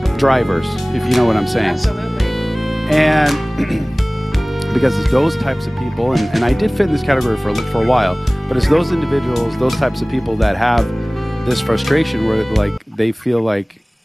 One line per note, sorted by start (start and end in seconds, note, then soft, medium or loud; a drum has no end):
0.03 1.81 F#1 loud
0.03 2.18 E3 medium
0.03 2.15 F#3 medium
0.03 2.18 A3 medium
0.03 2.16 C#4 medium
0.03 2.16 E4 medium
0.03 2.19 G#5 medium
0.03 kick loud
0.03 closed hi-hat medium
0.07 2.16 A3 medium
0.07 0.78 G#4 medium
0.07 2.17 G#5 medium
0.77 1.86 F#4 loud
0.77 closed hi-hat medium
1.11 clap loud
1.11 closed hi-hat medium
1.84 2.17 A#1 loud
1.84 2.20 A4 medium
1.84 kick medium
1.84 closed hi-hat medium
2.18 3.95 A1 loud
2.18 4.33 C3 medium
2.18 4.29 A3 medium
2.18 4.33 C4 medium
2.18 4.30 E4 medium
2.18 4.33 G4 medium
2.18 4.31 G4 medium
2.18 2.57 B4 loud
2.18 kick loud
2.18 closed hi-hat medium
2.23 4.33 C4 medium
2.23 4.32 A4 medium
2.55 2.91 C5 loud
2.91 3.68 G4 loud
2.91 closed hi-hat medium
3.26 clap loud
3.26 closed hi-hat medium
3.98 4.32 G#1 loud
3.98 4.35 A4 loud
3.98 kick medium
3.98 closed hi-hat medium
4.32 6.14 G1 loud
4.32 6.47 A#2 medium
4.32 6.44 G3 medium
4.32 6.47 A#3 medium
4.32 6.45 D4 medium
4.32 6.47 F4 medium
4.32 6.45 F4 medium
4.32 6.13 A#4 loud
4.32 kick medium
4.32 closed hi-hat medium
4.37 6.46 G4 medium
4.37 6.47 A#4 medium
5.06 kick loud
5.06 closed hi-hat medium
5.77 6.11 A5 medium
6.13 6.46 F1 loud
6.13 6.46 F5 medium
6.13 snare loud
6.34 snare medium
6.46 7.17 E1 medium
6.46 8.61 D3 medium
6.46 8.58 E3 medium
6.46 8.61 G3 medium
6.46 8.59 B3 medium
6.46 8.59 D4 medium
6.46 8.61 F#5 medium
6.46 kick medium
6.46 closed hi-hat medium
6.51 8.61 G3 medium
6.51 8.60 F#5 medium
6.88 7.24 F#4 medium
7.21 8.24 G1 medium
7.21 7.60 G4 medium
7.21 closed hi-hat medium
7.55 8.32 A4 medium
7.55 cross-stick loud
7.55 closed hi-hat medium
8.27 8.60 G1 medium
8.27 8.66 G4 medium
8.27 kick medium
8.27 closed hi-hat medium
8.60 10.75 E3 medium
8.60 10.72 F#3 medium
8.60 10.75 A3 medium
8.60 10.73 C#4 medium
8.60 10.74 E4 medium
8.60 10.75 G#5 medium
8.60 kick medium
8.60 closed hi-hat medium
8.64 9.31 F#1 medium
8.64 10.43 E4 medium
8.64 10.74 G#4 soft
8.64 10.75 A4 medium
9.36 10.43 G#1 medium
9.36 closed hi-hat medium
9.70 cross-stick loud
9.70 closed hi-hat medium
10.42 10.75 A#1 medium
10.42 kick medium
10.42 closed hi-hat medium
10.75 11.46 A1 medium
10.75 12.78 C3 medium
10.75 12.78 A3 medium
10.75 12.78 E4 medium
10.75 12.78 G4 medium
10.75 kick loud
10.75 closed hi-hat medium
10.79 12.78 C4 medium
10.79 12.78 B4 medium
11.16 11.52 G4 medium
11.50 12.53 C2 medium
11.50 11.80 A4 medium
11.50 closed hi-hat medium
11.79 11.88 A#4 medium
11.84 12.61 B4 medium
11.84 cross-stick loud
11.84 closed hi-hat medium
12.56 12.78 G#1 medium
12.56 12.78 A4 medium
12.56 kick medium
12.56 closed hi-hat medium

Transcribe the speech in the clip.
drivers if you know what i'm saying. Absolutely. and because it's those types of people and, and i did fit in this category for, for a while but it's those individuals those types of people that have this frustration where like they feel like